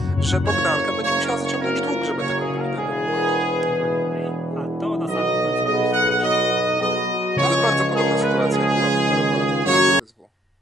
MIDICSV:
0, 0, Header, 1, 6, 480
1, 0, Start_track
1, 0, Key_signature, 6, "major"
1, 0, Tempo, 583658
1, 368, Time_signature, 4, 2, 24, 8
1, 3235, Tempo, 571973
1, 8322, End_track
2, 0, Start_track
2, 0, Title_t, "Trumpet section"
2, 0, Program_c, 0, 61
2, 0, Note_on_c, 0, 66, 48
2, 85, Note_off_c, 0, 66, 0
2, 122, Note_on_c, 0, 73, 55
2, 200, Note_off_c, 0, 73, 0
2, 214, Note_on_c, 0, 78, 59
2, 285, Note_off_c, 0, 78, 0
2, 369, Note_on_c, 0, 73, 95
2, 818, Note_off_c, 0, 73, 0
2, 848, Note_on_c, 0, 73, 94
2, 998, Note_off_c, 0, 73, 0
2, 1016, Note_on_c, 0, 70, 75
2, 1087, Note_off_c, 0, 70, 0
2, 1179, Note_on_c, 0, 73, 75
2, 1323, Note_off_c, 0, 73, 0
2, 1324, Note_on_c, 0, 70, 80
2, 1769, Note_off_c, 0, 70, 0
2, 1799, Note_on_c, 0, 73, 82
2, 1948, Note_off_c, 0, 73, 0
2, 1964, Note_on_c, 0, 68, 69
2, 2111, Note_off_c, 0, 68, 0
2, 2123, Note_on_c, 0, 70, 60
2, 2276, Note_on_c, 0, 68, 89
2, 2281, Note_off_c, 0, 70, 0
2, 3683, Note_off_c, 0, 68, 0
2, 4198, Note_on_c, 0, 75, 97
2, 4644, Note_off_c, 0, 75, 0
2, 4673, Note_on_c, 0, 75, 88
2, 4899, Note_off_c, 0, 75, 0
2, 4909, Note_on_c, 0, 78, 93
2, 5025, Note_off_c, 0, 78, 0
2, 5047, Note_on_c, 0, 78, 81
2, 5155, Note_off_c, 0, 78, 0
2, 5163, Note_on_c, 0, 75, 100
2, 5609, Note_off_c, 0, 75, 0
2, 5647, Note_on_c, 0, 75, 91
2, 6088, Note_off_c, 0, 75, 0
2, 6122, Note_on_c, 0, 73, 101
2, 6564, Note_off_c, 0, 73, 0
2, 6600, Note_on_c, 0, 68, 93
2, 6821, Note_off_c, 0, 68, 0
2, 6830, Note_on_c, 0, 71, 91
2, 6953, Note_off_c, 0, 71, 0
2, 6963, Note_on_c, 0, 70, 80
2, 7080, Note_off_c, 0, 70, 0
2, 7083, Note_on_c, 0, 68, 105
2, 8007, Note_off_c, 0, 68, 0
2, 8037, Note_on_c, 0, 73, 113
2, 8322, Note_off_c, 0, 73, 0
2, 8322, End_track
3, 0, Start_track
3, 0, Title_t, "French horn section"
3, 0, Program_c, 1, 60
3, 0, Note_on_c, 1, 54, 54
3, 118, Note_off_c, 1, 54, 0
3, 1330, Note_on_c, 1, 66, 69
3, 1551, Note_off_c, 1, 66, 0
3, 1570, Note_on_c, 1, 65, 64
3, 1806, Note_off_c, 1, 65, 0
3, 1817, Note_on_c, 1, 66, 67
3, 2286, Note_off_c, 1, 66, 0
3, 2286, Note_on_c, 1, 68, 71
3, 2505, Note_off_c, 1, 68, 0
3, 2527, Note_on_c, 1, 70, 72
3, 2745, Note_off_c, 1, 70, 0
3, 2762, Note_on_c, 1, 71, 80
3, 3717, Note_on_c, 1, 68, 72
3, 3721, Note_off_c, 1, 71, 0
3, 3826, Note_off_c, 1, 68, 0
3, 3969, Note_on_c, 1, 64, 62
3, 4187, Note_off_c, 1, 64, 0
3, 4209, Note_on_c, 1, 66, 70
3, 4683, Note_off_c, 1, 66, 0
3, 4684, Note_on_c, 1, 68, 77
3, 5129, Note_off_c, 1, 68, 0
3, 5160, Note_on_c, 1, 66, 78
3, 5384, Note_off_c, 1, 66, 0
3, 5399, Note_on_c, 1, 63, 64
3, 5623, Note_off_c, 1, 63, 0
3, 5640, Note_on_c, 1, 68, 78
3, 5863, Note_off_c, 1, 68, 0
3, 5893, Note_on_c, 1, 66, 66
3, 6125, Note_off_c, 1, 66, 0
3, 6133, Note_on_c, 1, 65, 84
3, 6601, Note_on_c, 1, 70, 87
3, 6602, Note_off_c, 1, 65, 0
3, 7046, Note_off_c, 1, 70, 0
3, 7078, Note_on_c, 1, 68, 73
3, 7316, Note_on_c, 1, 65, 70
3, 7318, Note_off_c, 1, 68, 0
3, 7424, Note_off_c, 1, 65, 0
3, 7552, Note_on_c, 1, 63, 72
3, 7777, Note_off_c, 1, 63, 0
3, 7799, Note_on_c, 1, 65, 76
3, 8021, Note_off_c, 1, 65, 0
3, 8036, Note_on_c, 1, 66, 85
3, 8259, Note_off_c, 1, 66, 0
3, 8270, Note_on_c, 1, 68, 86
3, 8322, Note_off_c, 1, 68, 0
3, 8322, End_track
4, 0, Start_track
4, 0, Title_t, "Trombone section"
4, 0, Program_c, 2, 61
4, 375, Note_on_c, 2, 49, 61
4, 375, Note_on_c, 2, 58, 62
4, 821, Note_off_c, 2, 49, 0
4, 821, Note_off_c, 2, 58, 0
4, 847, Note_on_c, 2, 58, 61
4, 853, Note_on_c, 2, 49, 57
4, 1295, Note_off_c, 2, 58, 0
4, 1298, Note_off_c, 2, 49, 0
4, 1347, Note_on_c, 2, 49, 57
4, 1347, Note_on_c, 2, 58, 57
4, 1780, Note_off_c, 2, 49, 0
4, 1781, Note_off_c, 2, 58, 0
4, 1811, Note_on_c, 2, 58, 59
4, 1814, Note_on_c, 2, 49, 59
4, 2030, Note_off_c, 2, 49, 0
4, 2041, Note_on_c, 2, 49, 53
4, 2250, Note_off_c, 2, 58, 0
4, 2263, Note_off_c, 2, 49, 0
4, 2276, Note_on_c, 2, 59, 65
4, 2279, Note_on_c, 2, 52, 64
4, 4164, Note_off_c, 2, 59, 0
4, 4189, Note_on_c, 2, 59, 58
4, 4198, Note_off_c, 2, 52, 0
4, 4200, Note_on_c, 2, 54, 65
4, 4639, Note_off_c, 2, 59, 0
4, 4645, Note_off_c, 2, 54, 0
4, 4665, Note_on_c, 2, 54, 59
4, 4671, Note_on_c, 2, 59, 69
4, 5119, Note_off_c, 2, 54, 0
4, 5122, Note_off_c, 2, 59, 0
4, 5152, Note_on_c, 2, 54, 72
4, 5157, Note_on_c, 2, 59, 69
4, 5507, Note_off_c, 2, 54, 0
4, 5508, Note_off_c, 2, 59, 0
4, 5643, Note_on_c, 2, 59, 64
4, 5645, Note_on_c, 2, 54, 72
4, 6086, Note_off_c, 2, 59, 0
4, 6087, Note_off_c, 2, 54, 0
4, 6128, Note_on_c, 2, 56, 70
4, 6132, Note_on_c, 2, 53, 75
4, 6567, Note_off_c, 2, 56, 0
4, 6577, Note_off_c, 2, 53, 0
4, 6587, Note_on_c, 2, 53, 70
4, 6587, Note_on_c, 2, 56, 65
4, 7038, Note_off_c, 2, 56, 0
4, 7039, Note_off_c, 2, 53, 0
4, 7069, Note_on_c, 2, 56, 82
4, 7071, Note_on_c, 2, 53, 70
4, 7521, Note_off_c, 2, 53, 0
4, 7544, Note_on_c, 2, 51, 64
4, 7997, Note_off_c, 2, 51, 0
4, 8000, Note_off_c, 2, 56, 0
4, 8047, Note_on_c, 2, 49, 70
4, 8047, Note_on_c, 2, 58, 80
4, 8322, Note_off_c, 2, 49, 0
4, 8322, Note_off_c, 2, 58, 0
4, 8322, End_track
5, 0, Start_track
5, 0, Title_t, "Timpani"
5, 0, Program_c, 3, 47
5, 13, Note_on_c, 3, 42, 57
5, 59, Note_off_c, 3, 42, 0
5, 69, Note_on_c, 3, 42, 64
5, 129, Note_off_c, 3, 42, 0
5, 139, Note_on_c, 3, 42, 65
5, 197, Note_off_c, 3, 42, 0
5, 207, Note_on_c, 3, 42, 68
5, 258, Note_off_c, 3, 42, 0
5, 268, Note_on_c, 3, 42, 75
5, 329, Note_off_c, 3, 42, 0
5, 365, Note_on_c, 3, 42, 72
5, 1056, Note_off_c, 3, 42, 0
5, 6116, Note_on_c, 3, 49, 88
5, 6800, Note_off_c, 3, 49, 0
5, 8322, End_track
6, 0, Start_track
6, 0, Title_t, "Tuba"
6, 0, Program_c, 4, 58
6, 367, Note_on_c, 4, 30, 64
6, 2246, Note_off_c, 4, 30, 0
6, 2281, Note_on_c, 4, 28, 60
6, 4166, Note_off_c, 4, 28, 0
6, 4199, Note_on_c, 4, 35, 68
6, 5855, Note_off_c, 4, 35, 0
6, 6115, Note_on_c, 4, 37, 74
6, 8002, Note_off_c, 4, 37, 0
6, 8037, Note_on_c, 4, 42, 76
6, 8322, Note_off_c, 4, 42, 0
6, 8322, End_track
0, 0, End_of_file